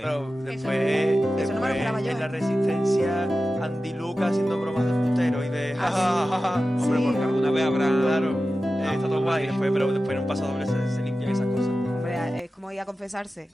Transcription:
\new Staff \with { instrumentName = "Steel-string acoustic guitar" } { \time 6/8 \key c \lydian \tempo 4. = 68 << { r4 e'8 g'8 c'8 e'8 | r4 e'8 g'8 c'8 e'8 | r4 d'8 b'8 b8 d'8~ | d'4 d'8 b'8 b8 d'8 |
<g c' e' g'>4. c'4 e'8 | g'4. c'4 e'8 | b'4. b4 d'8 | } \\ { c4 g4 g,4 | c4 g4 g,4 | b,4 g4 b,4 | b,4 g4 b,4 |
c4 g4 g,4 | c4 g4 g,4 | b,4 g4 b,4 | } >> }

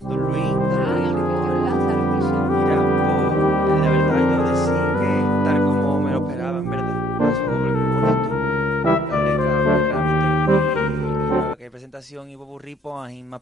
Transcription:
<<
  \new Staff \with { instrumentName = "Trumpet" } { \time 6/8 \key g \phrygian \tempo 4. = 73 g'4 c''8 bes'8 aes'4 | g'4 f'8 g'8 g'4 | g'4 c''8 bes'8 aes'8 bes'8 | b'2~ b'8 r8 |
\key g \minor g'4 c''8 bes'8 a'4 | ais'4 e''8 d''8 c''4 | g'4 c''8 bes'8 a'4 | }
  \new Staff \with { instrumentName = "Flugelhorn" } { \time 6/8 \key g \phrygian c'4. d'8. c'8. | b4. b4. | c'4. d'4. | d'2~ d'8 r8 |
\key g \minor r4 d'16 r4 r16 c'16 r16 | r4 e'16 r4 r16 d'16 r16 | r4 c'16 r4 r16 c'16 r16 | }
  \new Staff \with { instrumentName = "French horn" } { \clef bass \time 6/8 \key g \phrygian g4. f4. | g4. g4. | g4. c'4. | b2~ b8 r8 |
\key g \minor r4 bes16 r4 r16 a16 r16 | r4 g16 r4 r16 a16 r16 | r4 g16 r4 r16 fis16 r16 | }
  \new Staff \with { instrumentName = "Trombone" } { \clef bass \time 6/8 \key g \phrygian ees4. d4. | d4. d4. | ees4. d4. | d4. d8 ees8 f8 |
\key g \minor r4 d16 r4 r16 ees16 r16 | r4 e16 r4 r16 fis16 r16 | r4 g16 r4 r16 d16 r16 | }
  \new Staff \with { instrumentName = "Tuba" } { \clef bass \time 6/8 \key g \phrygian c,4. f,4.~ | f,2. | ees,4. f,4. | g,2~ g,8 r8 |
\key g \minor bes,,4. c,4. | cis,4. d,4. | ees,4. d,4. | }
>>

